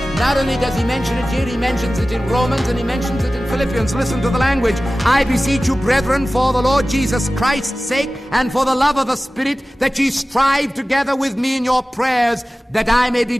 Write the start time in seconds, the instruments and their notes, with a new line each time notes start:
Already playing: detuned saw bass D#1, ambient pad D#3 F#3 F#4 F5, grand piano F#3 D#4 F#4, viola C#5
0.02 synth arpeggio sound D#5, shaker
0.17 grand piano F#3, synth arpeggio sound G#3, viola D#5, kick, clap, shaker
0.32 synth arpeggio sound D#4, low woodblock
0.41 viola C#5
0.47 grand piano F#4, synth arpeggio sound G#4, viola B4, shaker
0.63 synth arpeggio sound G#4
0.77 detuned saw bass A#1, ambient pad A#2, grand piano F3, synth arpeggio sound G#4, viola A#4, kick, low woodblock, shaker
0.93 synth arpeggio sound G#4
1.07 grand piano A#3, synth arpeggio sound G#4, shaker
1.11 ambient pad F3
1.22 synth arpeggio sound C#5, low woodblock, shaker
1.37 grand piano F3, synth arpeggio sound G#3, viola G#4, kick, shaker
1.54 synth arpeggio sound D#4
1.67 grand piano C#4, synth arpeggio sound F4, viola A#4, low woodblock, shaker
1.83 synth arpeggio sound F4, shaker
1.87 ambient pad C#4
1.97 grand piano F3, viola G#4, synth arpeggio sound G#4, kick
2.14 synth arpeggio sound G#4, low woodblock
2.28 grand piano F4, synth arpeggio sound G#4, shaker
2.44 synth arpeggio sound D#5, shaker
2.59 grand piano F3, synth arpeggio sound G#3, kick, clap, low woodblock, shaker
2.74 synth arpeggio sound D#4
2.89 grand piano C#4, synth arpeggio sound G#4, shaker
3.04 synth arpeggio sound G#4, low woodblock
3.19 grand piano F3, synth arpeggio sound G#4, kick, shaker
3.34 synth arpeggio sound G#4
3.50 grand piano C#4, synth arpeggio sound G#4, low woodblock, shaker
3.65 synth arpeggio sound C#5, shaker
3.79 grand piano F3, synth arpeggio sound G#3, kick, shaker
3.95 synth arpeggio sound D#4, low woodblock
4.10 grand piano F4, synth arpeggio sound F4, shaker
4.26 synth arpeggio sound F4, shaker
4.40 grand piano F3, synth arpeggio sound G#4, kick, low woodblock
4.56 synth arpeggio sound G#4
4.71 grand piano A#3, synth arpeggio sound G#4, shaker
4.85 synth arpeggio sound F4, low woodblock, shaker
5.00 grand piano F3, synth arpeggio sound G#4, kick, clap, shaker
5.16 synth arpeggio sound G#5
5.31 grand piano C#4, synth arpeggio sound A#4, low woodblock, shaker
5.46 synth arpeggio sound G#4
5.62 detuned saw bass G#1, grand piano F#3, ambient pad G#3, synth arpeggio sound G#4, kick, floor tom
5.71 ambient pad D#4
5.80 ambient pad A#4
5.89 ambient pad B4